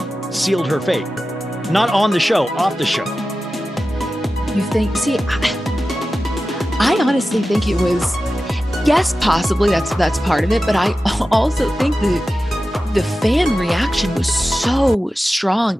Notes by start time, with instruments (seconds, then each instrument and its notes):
0.00 clean electric guitar B2 F#3 C#4 D#4 B4, analog synth pad C#3 F#3 B3 D#4, supersaw synth B3 C#4 D#4 F#4 C#5, synth pluck C#6, riser
0.11 closed hi-hat
0.23 detuned saw bass B1, supersaw synth B3 C#4 D#4 F#4 C#5, synth pluck C#6, open hi-hat
0.35 snare, closed hi-hat
0.46 closed hi-hat
0.58 supersaw synth B3 C#4 D#4 F#4 C#5, synth pluck C#6, closed hi-hat
0.70 detuned saw bass B1, snare, open hi-hat
0.82 closed hi-hat
0.94 supersaw synth B3 C#4 D#4 F#4 B4, synth pluck B5, snare, closed hi-hat
1.05 closed hi-hat
1.16 detuned saw bass B1, clean electric guitar B2 F#3 C#4 D#4 B4, supersaw synth B3 C#4 D#4 F#4 F#5, synth pluck F#6, cross-stick, open hi-hat
1.29 closed hi-hat
1.41 closed hi-hat
1.53 closed hi-hat
1.64 detuned saw bass F#1, snare, open hi-hat
1.76 closed hi-hat
1.88 clean electric guitar C#3 G#3 C#4 E4 C#5, analog synth pad E3 G#3 E4, supersaw synth E4 G#4 C#5, synth pluck C#6, snare, closed hi-hat
2.00 closed hi-hat
2.12 detuned saw bass C#2, supersaw synth E4 G#4 D#5, synth pluck D#6, cross-stick, open hi-hat
2.23 closed hi-hat
2.35 closed hi-hat
2.47 supersaw synth E4 G#4 B4, synth pluck B5, closed hi-hat
2.59 detuned saw bass C#2, snare, open hi-hat
2.71 cross-stick, closed hi-hat
2.82 snare, closed hi-hat
2.94 supersaw synth E4 G#4 C#5, synth pluck C#6, cross-stick, closed hi-hat
3.05 detuned saw bass C#2, clean electric guitar C#3 G#3 C#4 E4 C#5, supersaw synth E4 G#4 D#5, synth pluck D#6, open hi-hat
3.18 snare, closed hi-hat
3.30 closed hi-hat
3.42 closed hi-hat
3.53 detuned saw bass G#1, snare, open hi-hat
3.65 closed hi-hat
3.76 clean electric guitar G#2 G#3 B3 D#4 B4, analog synth pad B2 D#3 D#4, supersaw synth D#4 G#4 B4, synth pluck B5, kick, snare, closed hi-hat
3.89 closed hi-hat
4.01 detuned saw bass G#1, supersaw synth D#4 G#4 B4, synth pluck B5, snare, open hi-hat
4.12 closed hi-hat
4.24 kick, snare, closed hi-hat
4.36 supersaw synth D#4 G#4 B4, synth pluck B5, closed hi-hat
4.48 detuned saw bass G#1, snare, open hi-hat
4.60 closed hi-hat
4.71 supersaw synth G#4, synth pluck A#5, kick, snare, closed hi-hat
4.83 closed hi-hat
4.94 detuned saw bass G#1, clean electric guitar G#2 G#3 B3 D#4 B4, supersaw synth D#4 G#4 D#5, synth pluck D#6, snare, open hi-hat
5.07 closed hi-hat
5.19 kick, snare, closed hi-hat
5.31 closed hi-hat
5.42 detuned saw bass G#2, snare, open hi-hat
5.54 closed hi-hat
5.65 analog synth pad E3 G#3 E4, clean electric guitar G#3 B3 E4 B4, supersaw synth E4 G#4 B4, synth pluck B5, kick, snare, closed hi-hat
5.78 snare, closed hi-hat
5.90 detuned saw bass E1, supersaw synth E4 G#4 C#5, synth pluck C#6, snare, open hi-hat
6.01 snare, closed hi-hat
6.13 kick, snare, closed hi-hat
6.25 supersaw synth E4 G#4 B4, synth pluck B5, snare, closed hi-hat
6.37 detuned saw bass E1, snare, open hi-hat
6.49 snare, closed hi-hat
6.60 kick, snare, closed hi-hat
6.72 supersaw synth E4 G#4 B4, synth pluck B5, snare, closed hi-hat
6.83 detuned saw bass E1, clean electric guitar G#3 B3 E4 B4, supersaw synth E4 G#4 E5, synth pluck E6, snare, open hi-hat
6.96 snare, closed hi-hat
7.08 snare
7.20 snare
7.31 snare
7.43 snare
7.55 analog synth pad C#3 F#3 B3 D#4, supersaw synth B3 C#4 D#4 F#4 C#5, synth pluck C#6, kick, closed hi-hat, crash, impact
7.67 closed hi-hat
7.78 detuned saw bass B1, supersaw synth B3 C#4 D#4 F#4 C#5, synth pluck C#6, open hi-hat
7.90 closed hi-hat
8.02 kick, clap, closed hi-hat
8.14 supersaw synth B3 C#4 D#4 F#4 C#5, synth pluck C#6, closed hi-hat
8.26 detuned saw bass B1, open hi-hat
8.38 closed hi-hat
8.49 supersaw synth B3 C#4 D#4 F#4 B4, synth pluck B5, kick, closed hi-hat
8.61 closed hi-hat
8.73 detuned saw bass B1, supersaw synth B3 C#4 D#4 F#4 F#5, synth pluck F#6, cross-stick, open hi-hat
8.85 closed hi-hat
8.97 kick, clap, closed hi-hat
9.09 closed hi-hat
9.20 detuned saw bass F#1, open hi-hat
9.32 closed hi-hat
9.44 analog synth pad E3 G#3 E4, supersaw synth E4 G#4 C#5, synth pluck C#6, kick, closed hi-hat
9.56 closed hi-hat
9.68 detuned saw bass C#2, supersaw synth E4 G#4 D#5, synth pluck D#6, cross-stick, open hi-hat
9.79 closed hi-hat
9.91 kick, clap, closed hi-hat
10.03 supersaw synth E4 G#4 B4, synth pluck B5, closed hi-hat
10.15 detuned saw bass C#2, open hi-hat
10.27 cross-stick, closed hi-hat
10.38 kick, closed hi-hat
10.50 supersaw synth E4 G#4 C#5, synth pluck C#6, cross-stick, closed hi-hat
10.62 detuned saw bass C#2, supersaw synth E4 G#4 E5, synth pluck E6, open hi-hat
10.74 clap, closed hi-hat
10.86 kick, clap, closed hi-hat
10.98 closed hi-hat
11.09 detuned saw bass G#1, open hi-hat
11.21 closed hi-hat
11.33 analog synth pad B2 D#3 D#4, supersaw synth D#4 G#4 B4, synth pluck B5, kick, closed hi-hat
11.45 closed hi-hat
11.57 detuned saw bass G#1, supersaw synth D#4 G#4 B4, synth pluck B5, open hi-hat
11.68 closed hi-hat
11.80 kick, clap, closed hi-hat
11.92 supersaw synth D#4 G#4 B4, synth pluck B5, closed hi-hat
12.04 detuned saw bass G#1, open hi-hat
12.16 closed hi-hat
12.28 supersaw synth D#4 G#4 A#4, synth pluck A#5, kick, closed hi-hat
12.39 closed hi-hat
12.51 detuned saw bass G#1, supersaw synth D#4 G#4 D#5, synth pluck D#6, cross-stick, open hi-hat
12.63 closed hi-hat
12.75 kick, clap, closed hi-hat
12.87 closed hi-hat
12.98 detuned saw bass G#2, open hi-hat
13.10 closed hi-hat
13.22 analog synth pad E3 G#3 E4, supersaw synth E4, synth pluck B5, kick, closed hi-hat
13.34 closed hi-hat
13.46 detuned saw bass E1, supersaw synth E4 G#4 C#5, synth pluck C#6, cross-stick, open hi-hat
13.58 closed hi-hat
13.69 kick, clap, closed hi-hat
13.81 supersaw synth E4 G#4 B4, synth pluck B5, closed hi-hat
13.93 detuned saw bass E1, open hi-hat
14.05 cross-stick, closed hi-hat
14.17 kick, closed hi-hat
14.28 supersaw synth E4 G#4 B4, synth pluck B5, cross-stick, closed hi-hat
14.40 detuned saw bass E1, open hi-hat
14.52 supersaw synth E4 G#4 B4, synth pluck B5, clap, closed hi-hat
14.64 kick, clap, closed hi-hat
14.76 closed hi-hat
14.87 detuned saw bass E2, open hi-hat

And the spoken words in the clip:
sealed her fate, not on the show, off the show. You think, see, I, I honestly think it was, yes, possibly that's that's part of it, but I also think that the fan reaction was so strong.